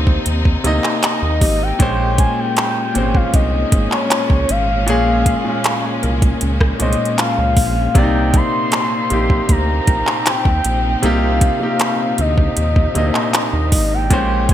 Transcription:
Already playing: analog synth bass D2, grand piano C3 A#3 D#4 C5 D5, string section C3 A#3 C4 D#4, soft synth lead C5
0.07 kick
0.26 analog synth bass D#2, closed hi-hat
0.45 kick
0.64 analog synth bass D2, grand piano C3 A#3 D#4 D#5, closed hi-hat
0.84 clap
1.03 soft synth lead D#5, clap, closed hi-hat
1.22 analog synth bass D#2
1.41 analog synth bass G#1, synth pluck G4, kick, open hi-hat
1.63 soft synth lead G5
1.79 analog synth bass A#1, grand piano A#2 G#3 C#4 C5, string section A#2 G#3 C#4, kick, closed hi-hat
2.18 soft synth lead G#5, kick, closed hi-hat
2.39 soft synth lead G5
2.57 clap, closed hi-hat
2.94 analog synth bass G#1, grand piano A#2 G#3 C4 C5, closed hi-hat
3.03 grand piano C#4
3.15 soft synth lead F5, kick
3.34 analog synth bass C2, soft synth lead D#5, kick, closed hi-hat
3.72 analog synth bass G#1, kick, closed hi-hat
3.92 soft synth lead C#5, clap
4.11 clap, closed hi-hat
4.30 analog synth bass C#2, kick
4.49 analog synth bass G#1, soft synth lead F5, closed hi-hat
4.70 soft synth lead F5
4.87 analog synth bass A#1, grand piano A#2 G#3 C#4 G#4, closed hi-hat
5.26 kick, closed hi-hat
5.45 grand piano A#2 G#3 C#4 F4
5.64 clap, closed hi-hat
6.03 analog synth bass C2, synth pluck A#4, closed hi-hat
6.22 kick, closed hi-hat
6.41 analog synth bass C#2, closed hi-hat
6.61 kick, cross-stick
6.79 analog synth bass C2, grand piano A#2 G#3 C#4 C5, soft synth lead D#5, closed hi-hat
6.93 closed hi-hat
7.05 closed hi-hat
7.18 soft synth lead F5, clap, closed hi-hat
7.38 analog synth bass C#2
7.57 analog synth bass A#1, kick, open hi-hat
7.95 analog synth bass C2, string section A#2 C4 D#4, grand piano C3 A#3 D4 D5, soft synth lead G5, kick, closed hi-hat
8.03 grand piano D#4
8.34 soft synth lead C6, kick, closed hi-hat
8.72 clap, closed hi-hat
9.10 analog synth bass A#1, grand piano C3 A#3 D#4 G4, closed hi-hat
9.30 kick
9.49 analog synth bass D2, soft synth lead A#5, kick, closed hi-hat
9.87 analog synth bass A#1, kick, closed hi-hat
10.07 clap
10.26 soft synth lead G5, clap, closed hi-hat
10.45 analog synth bass D#2, kick
10.65 analog synth bass A#1, closed hi-hat
11.02 analog synth bass C2, grand piano C3 A#3 D#4 G4, soft synth lead F5, closed hi-hat
11.41 kick, closed hi-hat
11.60 grand piano C3 A#3 D#4 G4
11.79 clap, closed hi-hat
12.18 analog synth bass D2, soft synth lead D#5, closed hi-hat
12.38 kick
12.57 analog synth bass D#2, closed hi-hat
12.76 kick
12.95 analog synth bass D2, grand piano C3 A#3 D4 D#5, closed hi-hat
13.03 grand piano D#4
13.15 clap
13.34 soft synth lead D#5, clap, closed hi-hat
13.53 analog synth bass D#2
13.72 analog synth bass G#1, kick, open hi-hat
13.94 soft synth lead G5
14.10 analog synth bass A#1, grand piano A#2 G#3 C#4 C5, string section G#3 A#3 C#4, kick, closed hi-hat
14.49 kick, closed hi-hat

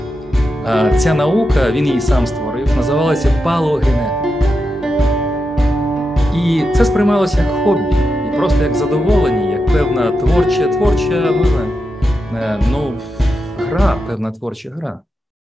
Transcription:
Already playing: steel-string acoustic guitar D2 D3 A3 G#4
0.33 steel-string acoustic guitar D3 A3, kick
0.73 steel-string acoustic guitar F#4
0.91 steel-string acoustic guitar A2 A3, kick
1.31 steel-string acoustic guitar A3
1.49 steel-string acoustic guitar E2, kick
1.88 steel-string acoustic guitar F#2 F4
2.08 steel-string acoustic guitar G2 D4, kick
2.52 steel-string acoustic guitar C#4
2.66 steel-string acoustic guitar D3 D4, kick
3.05 steel-string acoustic guitar C4
3.24 steel-string acoustic guitar D3, kick
3.82 steel-string acoustic guitar D3 D4, kick
4.23 steel-string acoustic guitar F4
4.41 steel-string acoustic guitar G2 G4, kick
4.83 steel-string acoustic guitar D4
4.99 steel-string acoustic guitar D3 B3, kick
5.57 steel-string acoustic guitar D3 B3, kick
5.96 steel-string acoustic guitar B3
6.16 steel-string acoustic guitar F#2, kick
6.55 steel-string acoustic guitar E2 F#4
6.75 steel-string acoustic guitar D2, kick
7.33 steel-string acoustic guitar D3 D4, kick
7.76 steel-string acoustic guitar D4
7.92 steel-string acoustic guitar A2, kick
7.96 steel-string acoustic guitar C4
8.31 steel-string acoustic guitar F#3 D4
8.50 steel-string acoustic guitar D3, kick
8.74 steel-string acoustic guitar F4
8.90 steel-string acoustic guitar A3
9.09 steel-string acoustic guitar D2 F#4, kick
9.67 steel-string acoustic guitar D3 F4, kick
10.26 steel-string acoustic guitar A2 F#4, kick
10.66 steel-string acoustic guitar A3
10.85 steel-string acoustic guitar D3, kick
11.24 steel-string acoustic guitar F4
11.43 steel-string acoustic guitar A2 E4, kick
12.02 steel-string acoustic guitar E3 E4, kick
12.41 steel-string acoustic guitar C#4
12.61 steel-string acoustic guitar E2 A3, kick
13.20 steel-string acoustic guitar E3 E4, kick
13.58 steel-string acoustic guitar F4
13.79 steel-string acoustic guitar A2 E4, kick

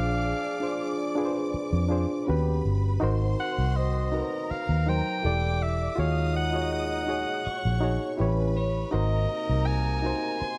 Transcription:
Already playing: fingered electric bass A#1, trombone section F3 D4 G#4, reed electric piano D4 F4 G#4 C5, string section D5 D6, alto saxophone F5
0.60 reed electric piano D4 F4 G#4 C5
1.16 reed electric piano D4 F4 G#4 B4
1.25 reed electric piano C5
1.54 muted fingered electric bass stroke
1.73 fingered electric bass F2
1.88 reed electric piano D4 F4 G#4 C5
2.27 fingered electric bass D#2, trombone section C#3 B3 G4, reed electric piano C#4 F#4 G4 B4, string section B4 B5
2.65 fingered electric bass G1
3.00 fingered electric bass G#1, trombone section D#3 C4 F#4, reed electric piano D#4 F#4 A#4 C5, string section C5 C6
3.40 alto saxophone F#5
3.58 fingered electric bass C2
3.76 alto saxophone D#5
4.12 reed electric piano D#4 F#4 A#4 B4, string section A#4 A#5
4.22 reed electric piano C5
4.51 alto saxophone F5, muted fingered electric bass stroke
4.69 fingered electric bass D#2
4.86 reed electric piano F#3 D#4 A#4 C5, alto saxophone G5
5.23 fingered electric bass E1, trombone section B2 A3 E4, reed electric piano E4 G4 A4 D5, string section D5 D6
5.62 alto saxophone E5
5.96 fingered electric bass D#2, trombone section A#2 G#3 D#4, reed electric piano F4 F#4 G#4 C#5, string section D#5 D#6
6.00 alto saxophone F5
6.36 alto saxophone F#5
6.53 reed electric piano F4 F#4 G#4 C#5
6.73 alto saxophone F#5
7.07 reed electric piano D#4 F#4 G#4 C#5
7.46 string section C#5 C#6, muted fingered electric bass stroke
7.65 fingered electric bass A#1
7.81 reed electric piano D#4 F#4 G#4 C#5
8.18 fingered electric bass A1, trombone section G2 E3 C#4, reed electric piano E4 G4 B4 C#5, string section B4 B5
8.57 alto saxophone C#5
8.91 fingered electric bass G#1, trombone section C3 A#3 D#4, reed electric piano D#4 F#4 A#4 C5, string section A#4 A#5, alto saxophone D#5
9.49 fingered electric bass C2
9.67 alto saxophone G#5
10.02 reed electric piano D#4 F#4 A#4 C5
10.41 string section C5 C6, muted fingered electric bass stroke

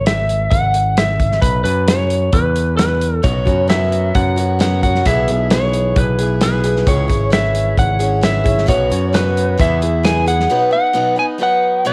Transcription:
Already playing: picked electric bass G#1
0.06 lead electric guitar E5, snare, closed hi-hat
0.29 closed hi-hat
0.50 picked electric bass G#1, lead electric guitar F#5, kick, closed hi-hat
0.74 closed hi-hat
0.97 lead electric guitar E5, snare, closed hi-hat
1.20 kick, closed hi-hat
1.32 snare
1.42 picked electric bass B1, lead electric guitar B4, kick, closed hi-hat
1.64 picked electric bass F#2, lead electric guitar B4, closed hi-hat
1.88 lead electric guitar C#5, snare, closed hi-hat
2.10 closed hi-hat
2.33 picked electric bass E2, lead electric guitar B4, kick, closed hi-hat
2.56 closed hi-hat
2.77 lead electric guitar B4, snare, closed hi-hat
3.01 closed hi-hat
3.23 picked electric bass B1, steel-string acoustic guitar B2 F#3 B3 C#4 F#4, lead electric guitar C#5, kick, closed hi-hat
3.45 picked electric bass F#2, steel-string acoustic guitar B3 C#4 F#4, kick, closed hi-hat
3.67 steel-string acoustic guitar F#3 B3 C#4 F#4, lead electric guitar E5, snare, closed hi-hat
3.92 closed hi-hat
4.15 picked electric bass F#2, lead electric guitar F#5, kick, closed hi-hat
4.36 steel-string acoustic guitar B3 C#4 F#4, closed hi-hat
4.59 steel-string acoustic guitar F#3 B3 C#4 F#4, lead electric guitar F#5, snare, closed hi-hat
4.83 steel-string acoustic guitar B3 C#4 F#4, lead electric guitar F#5, kick, closed hi-hat
4.95 snare
5.05 picked electric bass B1, steel-string acoustic guitar B2 E3 B3 E4 G#4, lead electric guitar E5, kick, closed hi-hat
5.28 picked electric bass B1, steel-string acoustic guitar B3 E4 G#4, closed hi-hat
5.50 steel-string acoustic guitar E3 B3 E4 G#4, lead electric guitar C#5, snare, closed hi-hat
5.73 closed hi-hat
5.96 picked electric bass B1, lead electric guitar B4, kick, closed hi-hat
6.19 steel-string acoustic guitar B3 E4 G#4, closed hi-hat
6.41 steel-string acoustic guitar E3 B3 E4 G#4, lead electric guitar B4, snare, closed hi-hat
6.64 steel-string acoustic guitar B3 E4 G#4, closed hi-hat
6.76 snare
6.86 picked electric bass C#2, steel-string acoustic guitar C#3 E3 C#4 E4 G#4, lead electric guitar C#5, kick, closed hi-hat
7.08 picked electric bass G#1, steel-string acoustic guitar C#4 E4 G#4, kick, closed hi-hat
7.30 steel-string acoustic guitar E3 C#4 E4 G#4, lead electric guitar E5, snare, closed hi-hat
7.55 closed hi-hat
7.78 picked electric bass G#1, lead electric guitar F#5, kick, closed hi-hat
7.99 steel-string acoustic guitar C#4 E4 G#4, closed hi-hat
8.21 steel-string acoustic guitar E3 C#4 E4 G#4, lead electric guitar E5, snare, closed hi-hat
8.44 steel-string acoustic guitar C#4 E4 G#4, kick, closed hi-hat
8.58 snare
8.66 picked electric bass B1, steel-string acoustic guitar B2 F#3 B3 C#4 F#4, lead electric guitar C#5, kick, closed hi-hat
8.90 picked electric bass F#2, steel-string acoustic guitar B3 C#4 F#4, closed hi-hat
9.13 steel-string acoustic guitar F#3 B3 C#4 F#4, lead electric guitar B4, snare, closed hi-hat
9.37 closed hi-hat
9.58 picked electric bass E2, steel-string acoustic guitar E3 B3 E4 G#4, lead electric guitar E5, kick, closed hi-hat
9.81 steel-string acoustic guitar B3 E4 G#4, closed hi-hat
10.03 steel-string acoustic guitar E3 B3 E4 G#4, lead electric guitar G#5, snare, closed hi-hat
10.26 steel-string acoustic guitar B3 E4 G#4, lead electric guitar F#5, closed hi-hat
10.40 snare
10.49 steel-string acoustic guitar B2 F#3 B3 D#4 B4
10.71 steel-string acoustic guitar B3 D#4 B4, lead electric guitar F#5
10.93 steel-string acoustic guitar B2 F#3 B3 D#4 B4
11.16 steel-string acoustic guitar B3 D#4 B4, lead electric guitar G#5
11.38 steel-string acoustic guitar F#3 B3 D#4 B4
11.43 lead electric guitar F#5
11.85 steel-string acoustic guitar B2 F#3 B3 D#4 B4, lead electric guitar D#5

